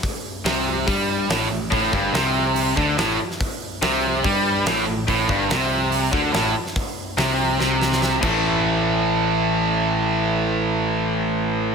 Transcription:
0.03 kick, open hi-hat
0.45 picked electric bass C2, overdriven electric guitar C3, snare, open hi-hat
0.87 picked electric bass G2, overdriven electric guitar G3, kick, open hi-hat
1.29 picked electric bass A1, overdriven electric guitar A2, snare, open hi-hat
1.50 picked electric bass A1, overdriven electric guitar A2
1.70 picked electric bass A1, overdriven electric guitar A2, kick, open hi-hat
1.92 picked electric bass G1, overdriven electric guitar G2, kick
2.12 picked electric bass C2, overdriven electric guitar C3, snare, open hi-hat
2.56 open hi-hat
2.76 picked electric bass D2, overdriven electric guitar D3, kick
2.97 picked electric bass A1, overdriven electric guitar A2, snare, open hi-hat
3.31 snare
3.41 kick, open hi-hat
3.82 picked electric bass C2, overdriven electric guitar C3, snare, open hi-hat
4.24 picked electric bass G2, overdriven electric guitar G3, kick, open hi-hat
4.65 picked electric bass A1, overdriven electric guitar A2, snare, open hi-hat
4.86 picked electric bass A1, overdriven electric guitar A2
5.07 picked electric bass A1, overdriven electric guitar A2, kick, open hi-hat
5.28 picked electric bass G1, overdriven electric guitar G2, kick
5.50 picked electric bass C2, overdriven electric guitar C3, snare, open hi-hat
5.92 open hi-hat
6.12 picked electric bass D2, overdriven electric guitar D3, kick
6.33 picked electric bass A1, overdriven electric guitar A2, snare, open hi-hat
6.66 snare
6.76 kick, open hi-hat
7.17 picked electric bass C2, overdriven electric guitar C3, snare, open hi-hat
7.59 picked electric bass C2, overdriven electric guitar C3, snare
7.81 snare
7.92 snare
8.02 snare
8.21 picked electric bass A1, overdriven electric guitar A2 E3 A3, kick, crash

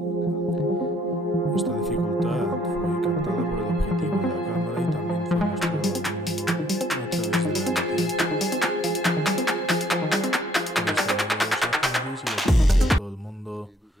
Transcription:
Already playing: synth drone F3 F4, ambient pad F4 G#4 C5 G#5
0.27 synth arpeggio sound F3
0.48 synth arpeggio sound F3
0.59 synth arpeggio sound D#3
0.70 synth arpeggio sound G3
0.81 synth arpeggio sound C4
1.12 synth arpeggio sound F3
1.34 synth arpeggio sound F3
1.45 synth arpeggio sound D#3
1.55 synth arpeggio sound G3
1.66 synth arpeggio sound C4
1.98 synth arpeggio sound F3
2.19 synth arpeggio sound F3
2.31 synth arpeggio sound D#3
2.41 synth arpeggio sound G3
2.52 synth arpeggio sound C4
2.84 synth arpeggio sound F3
3.05 synth arpeggio sound F3
3.16 synth arpeggio sound D#3
3.27 synth arpeggio sound G3
3.38 synth arpeggio sound C4
3.70 synth arpeggio sound F3
3.91 synth arpeggio sound F3
4.02 synth arpeggio sound D#3
4.12 synth arpeggio sound G3
4.24 synth arpeggio sound C4
4.55 synth arpeggio sound F3
4.77 synth arpeggio sound F3
4.88 synth arpeggio sound D#3
5.09 synth arpeggio sound F3
5.31 synth arpeggio sound F3
5.41 synth arpeggio sound G#3
5.62 synth arpeggio sound F3, ambient pad F4, clap, closed hi-hat
5.71 synth arpeggio sound D#3, ambient pad C5
5.84 synth arpeggio sound G3, open hi-hat
5.90 ambient pad G#4
5.95 synth arpeggio sound C4, closed hi-hat
6.05 clap, closed hi-hat
6.16 ambient pad G#5
6.27 synth arpeggio sound F3, open hi-hat
6.38 closed hi-hat
6.48 synth arpeggio sound F3, clap, closed hi-hat
6.59 synth arpeggio sound D#3
6.69 synth arpeggio sound G3, open hi-hat
6.81 synth arpeggio sound C4, closed hi-hat
6.91 clap, closed hi-hat
7.12 synth arpeggio sound F3, open hi-hat
7.24 closed hi-hat
7.34 synth arpeggio sound F3, clap, closed hi-hat
7.45 synth arpeggio sound D#3
7.55 synth arpeggio sound G3, open hi-hat
7.66 synth arpeggio sound C4, closed hi-hat
7.77 clap, closed hi-hat
7.98 synth arpeggio sound F3, open hi-hat
8.09 closed hi-hat
8.20 synth arpeggio sound F3, clap, closed hi-hat
8.31 synth arpeggio sound D#3
8.41 synth arpeggio sound G3, open hi-hat
8.52 synth arpeggio sound C4, closed hi-hat
8.62 clap, closed hi-hat
8.84 synth arpeggio sound F3, open hi-hat
8.95 closed hi-hat
9.05 synth arpeggio sound F3, clap, closed hi-hat
9.16 synth arpeggio sound D#3
9.27 synth arpeggio sound G3, clap, open hi-hat
9.38 synth arpeggio sound C4, closed hi-hat
9.48 clap, closed hi-hat
9.70 synth arpeggio sound F3, clap, open hi-hat
9.81 closed hi-hat
9.91 synth arpeggio sound F3, clap, closed hi-hat
10.02 synth arpeggio sound D#3
10.12 synth arpeggio sound G3, clap, open hi-hat
10.24 synth arpeggio sound C4, closed hi-hat
10.34 clap, closed hi-hat
10.55 synth arpeggio sound F3, clap, open hi-hat
10.66 closed hi-hat
10.77 synth arpeggio sound F3, clap, closed hi-hat
10.88 synth arpeggio sound D#3, clap
10.98 synth arpeggio sound G3, clap, open hi-hat
11.09 synth arpeggio sound C4, clap, closed hi-hat
11.20 clap, closed hi-hat
11.31 clap
11.41 synth arpeggio sound F3, clap, open hi-hat
11.52 clap, closed hi-hat
11.62 synth arpeggio sound F3, clap, closed hi-hat
11.74 synth arpeggio sound D#3, clap
11.84 synth arpeggio sound G3, clap, open hi-hat
11.95 synth arpeggio sound C4, clap, closed hi-hat
12.27 snare
12.38 snare
12.48 synth arpeggio sound F3, kick, closed hi-hat, crash, sub drop, shaker
12.59 sub bass F1, synth arpeggio sound D#3
12.69 sub bass F1, synth arpeggio sound G3, cross-stick, open hi-hat, shaker
12.81 synth arpeggio sound C4, closed hi-hat, shaker
12.91 kick, cross-stick, clap, closed hi-hat, shaker

